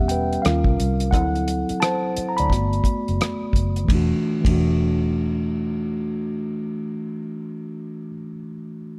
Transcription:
0.00 0.37 E1 medium
0.00 0.40 G3 medium
0.00 0.41 B3 soft
0.00 0.41 C#4 soft
0.00 0.45 G4 medium
0.00 0.10 E5 medium
0.00 0.41 F#5 medium
0.08 0.42 B4 medium
0.08 0.41 G5 medium
0.08 closed hi-hat medium
0.33 closed hi-hat soft
0.42 0.64 D#2 medium
0.42 1.09 G3 medium
0.42 1.10 C#4 soft
0.42 1.10 F4 medium
0.42 1.10 A#4 medium
0.42 1.14 F5 medium
0.42 cross-stick medium
0.42 closed hi-hat medium
0.64 0.77 C2 medium
0.64 kick medium
0.80 1.14 C2 medium
0.80 closed hi-hat medium
1.00 closed hi-hat soft
1.11 1.63 D2 medium
1.11 2.12 F#3 soft
1.11 2.12 C4 soft
1.11 2.13 E4 soft
1.11 1.78 A4 medium
1.11 1.83 F#5 medium
1.11 kick medium
1.11 closed hi-hat medium
1.35 closed hi-hat soft
1.48 closed hi-hat medium
1.69 muted fingered electric bass stroke soft
1.69 closed hi-hat soft
1.80 2.27 C5 medium
1.80 2.30 A5 medium
1.80 cross-stick loud
1.80 closed hi-hat medium
2.17 muted fingered electric bass stroke soft
2.17 closed hi-hat medium
2.29 2.38 A#5 medium
2.37 2.50 D2 medium
2.37 3.38 D5 medium
2.37 3.37 B5 medium
2.37 closed hi-hat soft
2.50 2.81 G1 medium
2.50 3.85 A3 soft
2.50 3.85 B3 soft
2.50 3.85 F#4 soft
2.50 kick medium
2.50 cross-stick soft
2.50 closed hi-hat medium
2.73 closed hi-hat soft
2.84 kick medium
2.84 closed hi-hat medium
3.08 3.19 F#1 medium
3.08 closed hi-hat soft
3.21 cross-stick medium
3.21 closed hi-hat medium
3.53 3.85 F#1 medium
3.53 kick medium
3.53 closed hi-hat medium
3.76 closed hi-hat soft
3.84 4.09 E3 medium
3.84 4.11 A3 medium
3.88 4.12 E1 medium
3.88 4.13 D4 medium
3.88 kick medium
3.88 ride medium
3.95 4.14 F#4 medium
4.40 8.08 E3 medium
4.40 8.10 A3 medium
4.45 8.11 E1 medium
4.45 8.12 D4 medium
4.45 kick medium
4.45 ride medium
4.51 8.13 F#4 medium

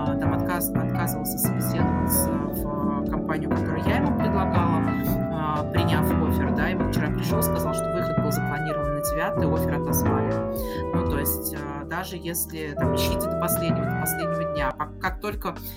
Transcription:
0.00 0.06 G3 medium
0.00 1.75 A3 medium
0.00 0.06 B3 medium
0.00 0.07 C#4 medium
0.00 1.75 C#4 medium
0.00 3.81 E4 medium
0.00 1.45 E5 loud
0.00 1.80 G5 loud
0.06 0.13 A1 soft
0.06 0.37 G3 soft
0.06 0.37 B3 soft
0.06 0.37 C#4 medium
0.06 0.96 C#5 medium
0.25 0.38 A1 medium
0.75 1.05 B1 medium
0.95 1.46 F#5 loud
1.44 1.74 B1 medium
1.44 1.76 E5 medium
1.77 2.25 E1 loud
1.77 4.51 E3 medium
1.77 2.81 F#3 medium
1.77 2.81 G3 medium
1.77 2.81 A3 medium
1.77 4.51 D4 medium
1.77 2.82 D4 medium
1.77 3.82 F#4 medium
1.77 3.82 A4 medium
1.77 2.14 F#5 loud
2.14 2.49 C#5 medium
2.32 2.38 G1 soft
2.48 3.12 D5 medium
2.82 3.13 F#3 soft
2.82 3.13 G3 soft
2.82 3.13 A3 soft
2.82 3.13 D4 medium
3.51 3.81 G1 medium
3.85 4.01 E1 loud
3.85 4.51 F#3 medium
3.85 4.51 G#3 medium
3.85 4.51 D4 medium
3.85 4.54 F#4 medium
3.85 4.54 G#4 medium
3.85 4.21 D5 medium
4.04 4.17 F#1 medium
4.20 4.50 E1 loud
4.20 4.34 E5 loud
4.34 4.38 F5 medium
4.38 4.54 F#5 medium
4.54 4.84 A1 loud
4.54 5.90 C#3 medium
4.54 7.27 G3 medium
4.54 5.53 G3 medium
4.54 5.90 A3 medium
4.54 5.54 B3 medium
4.54 5.54 C#4 medium
4.54 4.89 G5 loud
4.88 4.96 B1 soft
4.88 5.59 E5 loud
5.07 5.21 B1 medium
5.56 5.65 A1 soft
5.56 6.56 D5 medium
5.76 5.90 A1 loud
5.91 6.08 E1 loud
5.91 7.28 E3 medium
5.91 6.91 G3 medium
5.91 7.28 D4 medium
5.91 6.91 D4 medium
5.91 7.28 F#4 medium
5.91 6.91 F#4 medium
6.10 6.24 E2 loud
6.26 6.45 E1 loud
6.45 6.75 F#1 medium
6.80 6.93 G1 medium
6.96 7.26 B1 medium
7.25 9.30 E3 medium
7.25 9.31 E4 medium
7.25 9.32 F#4 medium
7.30 7.60 E1 loud
7.30 9.33 G4 medium
7.30 9.34 A4 medium
7.30 7.62 D5 loud
7.34 7.39 C#5 medium
7.41 9.38 D5 medium
7.65 8.36 E5 loud
7.99 8.06 B1 soft
8.17 8.47 B1 medium
8.34 8.70 F#5 loud
8.69 9.02 D5 loud
9.03 9.39 D5 medium
9.35 9.67 E1 medium
9.35 10.05 E3 medium
9.35 10.03 E4 medium
9.35 10.06 F#4 medium
9.35 10.06 G#4 medium
9.35 9.71 C#5 loud
9.40 9.45 C#5 medium
9.46 10.10 D4 medium
9.72 10.09 B4 medium
9.90 10.04 E1 medium
10.02 10.36 A1 loud
10.02 12.75 A3 medium
10.02 12.77 E4 medium
10.06 12.78 G4 medium
10.06 10.27 A4 medium
10.06 12.79 B4 medium
10.11 10.15 C5 medium
10.17 12.83 C#5 medium
10.26 10.63 C#5 medium
10.61 11.63 B4 medium
10.75 10.82 E2 soft
10.94 11.23 E2 medium
12.76 14.71 E3 medium
12.76 14.71 E4 medium
12.76 12.86 E5 medium
12.82 13.12 E1 loud
12.82 14.71 F#4 medium
12.82 14.71 G4 medium
12.82 14.71 A4 medium
12.82 13.17 D5 loud
12.87 14.71 D5 medium
13.19 13.88 E5 loud
13.51 13.58 B1 soft
13.69 13.99 B1 medium
13.87 14.22 F#5 loud
14.21 14.54 D5 loud
14.55 14.71 D5 loud

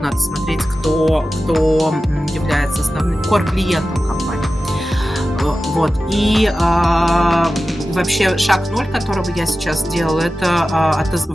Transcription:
0.00 0.07 D4 medium
0.12 0.45 G1 loud
0.12 7.76 G3 medium
0.12 7.76 F4 medium
0.12 0.19 F4 loud
0.12 7.76 A4 medium
0.12 7.76 C5 medium
0.12 0.55 C6 medium
0.12 kick loud
0.24 0.31 F3 medium
0.36 0.43 F3 medium
0.36 open hi-hat loud
0.48 0.81 G1 medium
0.48 0.55 G4 medium
0.60 0.67 F3 medium
0.60 1.47 C6 medium
0.60 kick loud
0.60 clap loud
0.72 0.79 F3 medium
0.84 0.94 G1 medium
0.84 0.91 F4 medium
0.84 open hi-hat loud
0.96 1.03 F3 medium
1.08 1.15 F3 medium
1.08 kick loud
1.20 1.53 G1 loud
1.20 1.27 F4 medium
1.32 1.39 F3 medium
1.32 open hi-hat medium
1.44 1.51 F3 medium
1.56 1.66 F1 medium
1.56 1.63 G4 medium
1.56 2.42 A5 medium
1.56 kick loud
1.56 clap loud
1.68 1.75 F3 medium
1.80 1.87 F3 medium
1.80 open hi-hat loud
1.92 1.99 F4 medium
2.04 2.37 G1 medium
2.04 2.11 F3 medium
2.04 kick loud
2.16 2.23 E4 medium
2.28 2.35 F3 medium
2.28 open hi-hat medium
2.40 2.50 G1 medium
2.40 2.47 F3 medium
2.51 2.59 C4 medium
2.51 2.95 D6 medium
2.51 kick loud
2.51 clap loud
2.64 2.71 F3 medium
2.75 3.09 D2 medium
2.75 2.83 F3 medium
2.75 kick medium
2.75 open hi-hat loud
2.99 3.07 F3 medium
2.99 3.87 E6 medium
2.99 kick loud
3.12 3.45 G1 medium
3.12 3.19 F3 medium
3.24 3.31 F4 medium
3.24 open hi-hat loud
3.36 3.43 F3 medium
3.48 3.81 G1 medium
3.48 3.55 F3 medium
3.48 kick loud
3.48 clap loud
3.72 3.79 F3 medium
3.72 open hi-hat loud
3.84 3.91 F3 medium
3.96 4.29 G1 loud
3.96 4.03 A4 loud
3.96 4.39 C6 medium
3.96 kick loud
4.08 4.15 C4 medium
4.20 4.27 C4 medium
4.20 open hi-hat loud
4.32 4.65 G1 medium
4.32 4.39 A4 medium
4.44 4.51 C4 medium
4.44 5.30 C6 medium
4.44 kick loud
4.44 clap loud
4.56 4.63 C4 medium
4.68 4.78 G1 medium
4.68 4.75 A4 medium
4.68 open hi-hat medium
4.80 4.87 C4 medium
4.92 4.99 C4 medium
4.92 kick loud
5.04 5.37 G1 loud
5.04 5.11 A4 medium
5.16 5.23 C4 medium
5.16 open hi-hat loud
5.28 5.35 C4 medium
5.40 5.50 F1 medium
5.40 5.47 A4 medium
5.40 6.27 A5 medium
5.40 kick loud
5.40 clap loud
5.52 5.59 C4 medium
5.64 5.71 C4 medium
5.64 open hi-hat loud
5.76 5.83 A4 medium
5.88 6.21 G1 medium
5.88 5.95 C4 medium
5.88 kick loud
6.00 6.07 G4 medium
6.12 6.19 C4 medium
6.12 open hi-hat loud
6.24 6.34 G1 medium
6.24 6.31 C4 medium
6.36 6.43 E4 medium
6.36 6.79 G5 medium
6.36 kick loud
6.36 clap loud
6.48 6.55 C4 medium
6.60 6.93 D2 medium
6.60 6.67 C4 medium
6.60 kick medium
6.60 open hi-hat loud
6.84 6.92 C4 medium
6.84 7.71 F5 medium
6.84 kick loud
6.96 7.29 G1 medium
6.96 7.03 C4 medium
7.08 7.15 A4 medium
7.08 open hi-hat loud
7.20 7.27 C4 medium
7.32 7.39 C4 medium
7.32 clap loud
7.44 snare medium
7.56 7.63 C4 medium
7.56 snare medium
7.56 open hi-hat loud
7.68 7.75 C4 medium
7.68 snare medium
7.80 11.26 G1 medium
7.80 9.45 G2 medium
7.80 9.45 G3 medium
7.80 9.45 A3 medium
7.80 9.45 D4 medium
7.80 7.87 G4 medium
7.80 9.45 G4 medium
7.80 11.26 G4 medium
7.80 9.45 A4 medium
7.80 11.26 A4 medium
7.80 11.26 D5 medium
7.80 11.26 A5 medium
7.80 shaker soft
7.92 7.99 G3 medium
7.92 shaker soft
8.04 8.11 G3 medium
8.04 shaker medium
8.16 8.23 A4 medium
8.16 shaker soft
8.28 8.35 G3 medium
8.28 shaker soft
8.40 8.47 G3 medium
8.52 8.59 G4 medium
8.52 shaker medium
8.64 8.71 G3 medium
8.64 shaker soft
8.76 8.83 G3 medium
8.76 shaker soft
8.88 8.95 G4 medium
9.00 9.07 G3 medium
9.00 shaker medium
9.12 9.19 G3 medium
9.12 shaker soft
9.24 9.32 A4 medium
9.24 shaker soft
9.36 9.43 G3 medium
9.36 shaker soft
9.48 9.56 G2 medium
9.48 9.55 G3 medium
9.48 9.56 G3 medium
9.48 9.56 A3 medium
9.48 9.56 D4 medium
9.48 9.56 G4 medium
9.48 9.56 A4 medium
9.48 shaker medium
9.60 9.67 G4 medium
9.60 shaker soft
9.72 11.26 G2 medium
9.72 9.80 G3 medium
9.72 11.26 G3 medium
9.72 11.26 A3 medium
9.72 11.26 D4 medium
9.72 11.26 G4 medium
9.72 11.26 A4 medium
9.72 shaker soft
9.84 9.91 F4 medium
9.84 shaker soft
9.96 10.04 G3 medium
9.96 shaker medium
10.08 10.16 G3 medium
10.08 shaker soft
10.20 10.28 D4 medium
10.20 shaker soft
10.32 10.39 G3 medium
10.44 10.51 G3 medium
10.44 shaker medium
10.57 shaker soft
10.68 10.75 G3 medium
10.68 shaker soft
10.80 10.87 G3 medium
10.92 10.99 G4 medium
10.92 shaker medium
11.04 11.11 G3 medium
11.04 shaker soft
11.16 11.23 G3 medium
11.16 shaker soft

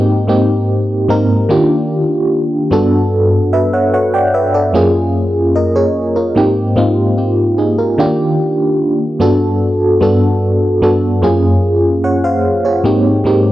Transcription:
0.00 0.13 G#2 medium
0.00 0.14 A#3 medium
0.00 0.14 C4 medium
0.00 0.14 D#4 medium
0.00 0.14 G4 loud
0.27 0.80 G#2 medium
0.27 0.80 A#3 medium
0.27 0.81 C4 medium
0.27 0.81 D#4 medium
0.27 0.81 G4 loud
1.08 1.49 G#2 medium
1.08 1.48 A#3 medium
1.08 1.50 C4 medium
1.08 1.50 D#4 medium
1.08 1.50 A#4 loud
1.49 2.47 D#3 medium
1.49 2.47 A#3 medium
1.49 2.47 D4 medium
1.49 2.47 F4 medium
1.49 2.48 G4 loud
2.71 3.36 G2 loud
2.71 3.36 B3 medium
2.71 3.37 D4 medium
2.71 3.37 F#4 medium
2.71 3.37 A4 loud
3.53 3.72 B4 medium
3.53 3.72 E5 medium
3.73 3.93 C#5 medium
3.73 3.92 F#5 medium
3.94 4.13 C#5 medium
3.94 4.13 F#5 medium
4.14 4.33 D5 medium
4.14 4.33 G5 medium
4.34 4.53 B4 medium
4.34 4.53 E5 medium
4.54 4.93 A4 medium
4.54 4.93 D5 medium
4.73 6.03 F#2 medium
4.73 6.04 A#3 medium
4.73 6.04 C#4 medium
4.73 5.56 F4 medium
4.73 5.56 G#4 loud
5.56 5.75 A#4 medium
5.56 5.75 D#5 medium
5.76 6.14 G#4 medium
5.76 6.14 C#5 medium
6.16 6.55 F4 medium
6.16 6.55 A#4 medium
6.35 6.62 G#2 medium
6.35 6.62 A#3 medium
6.35 6.63 C4 medium
6.35 6.63 D#4 medium
6.35 6.63 G4 medium
6.76 7.29 G#2 loud
6.76 7.29 A#3 medium
6.76 7.17 C4 medium
6.76 7.18 D#4 medium
6.76 7.18 F4 loud
7.18 7.57 C4 medium
7.18 7.56 G4 medium
7.58 7.78 D#4 medium
7.58 7.77 G#4 medium
7.78 7.98 F4 medium
7.78 8.17 A#4 medium
7.98 8.96 D#3 loud
7.98 8.96 A#3 medium
7.98 8.96 D4 medium
7.98 8.96 F4 medium
7.98 8.97 G4 loud
9.19 9.85 G2 medium
9.19 9.85 B3 medium
9.19 9.85 D4 medium
9.19 9.85 F#4 medium
9.19 9.86 A4 loud
10.00 10.53 G2 medium
10.00 10.53 B3 medium
10.00 10.54 D4 medium
10.00 10.54 F#4 medium
10.00 10.54 A4 loud
10.82 11.23 G2 medium
10.82 11.23 B3 medium
10.82 11.23 D4 medium
10.82 11.23 F#4 medium
10.82 11.24 A4 medium
11.22 12.52 F#2 medium
11.22 12.52 A#3 medium
11.22 12.53 C#4 medium
11.22 12.53 F4 medium
11.22 11.64 G#4 loud
12.04 12.24 C#5 medium
12.04 12.23 F#5 medium
12.24 12.63 C5 medium
12.24 12.63 F5 medium
12.65 13.04 G#4 medium
12.65 13.03 C#5 medium
12.84 13.11 G#2 medium
12.84 13.11 A#3 medium
12.84 13.11 C4 medium
12.84 13.11 D#4 medium
12.84 13.12 G4 medium
13.24 13.52 G#2 medium
13.24 13.52 A#3 medium
13.24 13.52 C4 medium
13.24 13.52 D#4 medium
13.24 13.52 G4 loud

